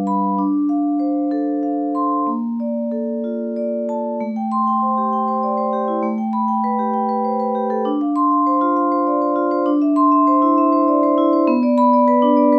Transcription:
vibraphone
Already playing: G3 D4 B4 F5
0.07 B5
0.39 D4
0.69 F5
1.00 C5
1.31 A4
1.63 F5
1.95 C6
2.27 A#3
2.60 D5
2.92 A4
3.24 F4
3.56 D5
3.89 A5
4.21 A3
4.36 G5
4.52 C6
4.67 G5
4.82 C5
4.98 G4
5.13 G5
5.28 C5
5.43 D5
5.57 C5
5.73 G4
5.88 E4
6.03 A3
6.18 G5
6.33 B5
6.48 G5
6.64 B4
6.79 G4
6.94 G5
7.09 B4
7.25 C5
7.40 B4
7.55 G4
7.70 A4
7.85 D4
8.01 F5
8.16 C6
8.31 F5
8.47 C5
8.61 F4
8.77 F5
8.92 C5
9.07 D5
9.22 C5
9.36 F4
9.51 C5
9.66 D4
9.82 E5
9.96 C6
10.12 E5
10.27 C5
10.42 E4
10.58 E5
10.73 C5
10.88 D5
11.03 C5
11.18 E4
11.33 C5
11.47 B3
11.63 D5
11.78 B5
11.93 D5
12.08 B4
12.22 D4
12.37 D5
12.53 B4

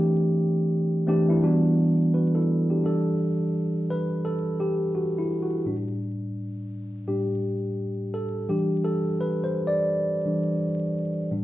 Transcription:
tine electric piano
Already playing: E3 A3 C4 D4 G4
1.07 E3 A3 C4 D4 G4
1.28 E3 A3 C4 D4 E4
1.43 E3 G3 B3 D4 F#4
2.14 F#4 B4
2.35 E4 A4
2.70 D4 G4
2.83 E3 G3 D4 A4
3.90 B4
4.25 A4
4.60 G4
4.95 F#4
5.18 E4
5.43 F#4
5.65 A2 G3 D4
7.08 A2 G3 D4 G4
8.14 A4
8.49 E3 G3 D4 G4
8.84 A4
9.21 B4
9.44 C5
9.67 D5
10.25 E3 G3 D4
11.31 A2 G3 D4

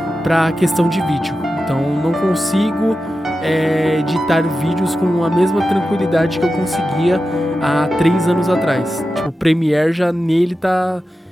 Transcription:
grand piano
Already playing: D2 A2 F3 A3 D4 D5 F5 A5
0.06 F3 A3 D4
0.26 F3 A3 D4
0.46 F3 A3 D4
0.64 F3 A3 D4
0.72 A5
0.82 F3 A3 D4
1.00 F2 G5
1.20 A3 D4
1.40 A3 D4
1.44 F5
1.57 A3 D4 E5
1.77 A3 D4
1.97 A3 D4
2.14 F2 D5
2.33 A3 D4
2.53 A3 D4
2.71 A3 D4
2.90 A3 D4
3.07 A3 D4
3.25 F#2 F#5
3.46 F#3 A3 D4
3.64 F#3 A3 D4
3.85 F#3 A3 D4
4.07 F#3 A3 D4
4.16 B5
4.28 F#3 A3 D4
4.47 F#2
4.67 F#3 A3 D4
4.86 F#3 A3 D4
5.05 F#3 A3 D4
5.24 F#3 A3 D4
5.32 A5
5.41 F#3 A3 D4
5.57 G2 G5
5.80 E3 B3 D4
6.00 E3 B3 D4
6.18 E3 B3 D4
6.35 E3 B3 D4
6.42 F#5
6.54 E3 B3 D4
6.73 G2 G5
6.91 E3 B3 D4
7.11 E3 B3 D4
7.32 E3 B3 D4
7.52 E3 B3 D4
7.61 E5
7.72 E3 B3 D4
7.91 A2 A4
8.12 G3 A3 C#4
8.35 G3 A3 C#4
8.55 G3 A3 C#4 E5
8.77 G3 A3 C#4
8.98 G3 A3 C#4
9.16 D2 D5

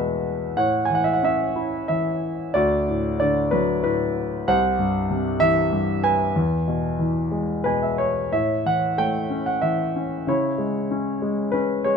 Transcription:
grand piano
Already playing: E2 B2 E3 G#3 B4 E5 F#5
0.57 A2 C#5 F#5
0.85 G#5
0.90 E3
0.95 F#5
1.04 E5
1.13 F#5
1.23 C#4 E5
1.56 E4
1.88 E3 E5
2.54 D2 F#4 D5
2.88 A2
3.20 D3 D5
3.51 F#3 B4
3.83 A2 B4
4.48 C2 C5 F#5
4.79 G2
5.10 C3
5.40 E3 E5
5.72 G2
6.04 B4 G#5
6.36 E2
6.68 B2
6.99 E3
7.32 G#3
7.64 B2 B4 G#5
7.82 E5
7.98 C#5
8.32 A2 C#5 E5
8.66 E3 F#5
8.98 A3 G5
9.30 C#4
9.46 F#5
9.62 E3 E5
9.96 C#4
10.27 C#3 E4 C#5
10.58 G#3
10.91 C#4
11.22 G#3
11.52 C#4 B4
11.84 G#3 C#5

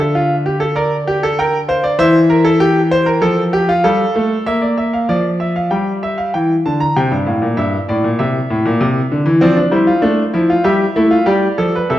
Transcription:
grand piano
Already playing: D3 E5
0.00 A4
0.15 F4
0.46 G4
0.60 A4
0.76 A#4 D5
1.07 G4
1.23 A4
1.39 A#4 G5
1.68 C5 F5
1.84 D5
1.99 E3 C5 E5
2.30 A#4
2.45 A4
2.60 G4 G5
2.91 C5
3.06 A#4
3.21 F3 A4
3.53 G4
3.69 F4
3.84 G3 A4 F5
4.15 A3
4.46 A#3 E5
4.62 D5
4.78 E5
4.93 F5
5.09 F3 D5
5.40 E5
5.56 F5
5.71 G3 G5
6.03 E5
6.18 F5
6.34 E3 G5
6.66 D3 A5
6.80 A#5
6.96 C3 G5
7.12 G2
7.26 A2 F5
7.42 A#2
7.57 G2 E5
7.89 A2 D5
8.04 A#2
8.19 C3 E5
8.50 A2
8.65 A#2
8.81 C3
9.12 D3
9.26 E3
9.41 F3 C4 D5
9.57 D4
9.71 G3 E4 C5
9.87 F4
10.02 A3 D4
10.34 F3 E4
10.50 F4
10.64 G3 G4 E5
10.96 A3 E4
11.11 F4
11.26 G3 G4 D5
11.58 F3 A4
11.75 B4
11.90 C3 A4 E5

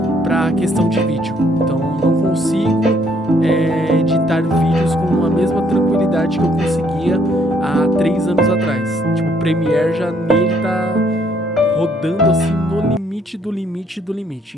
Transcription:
felt piano
Already playing: E2 B2 G3 B3 D4 E4 F#4 E5 F#5
0.08 D4
0.31 B3
0.53 G3
0.75 A2 A5
0.97 C5
1.18 A5
1.39 E3 C4 E4
1.61 C5
1.81 A5
2.02 E3 C4 C5
2.24 E5
2.44 E4
2.65 A2 A5
2.85 C5
3.07 A5
3.28 E3 C4 E4
3.49 C5
3.70 A5
3.90 E3 C4 C5
4.10 E5
4.31 E4
4.51 E2 G5
4.71 B4
4.91 G5
5.11 G3 B3 D4
5.31 B4
5.51 G5
5.72 G3 B3 D4 B4
5.94 D5
6.16 D4
6.38 E2 G5
6.61 B4
6.84 G5
7.06 G3 B3 D4
7.29 B4
7.51 G5
7.73 G3 B3 D4 B4
7.95 D5
8.17 D4
8.38 A2 C5
9.04 E3
9.66 B4
10.30 A2 C5
10.95 A3
11.56 D5
12.19 E2 E5
12.84 B2

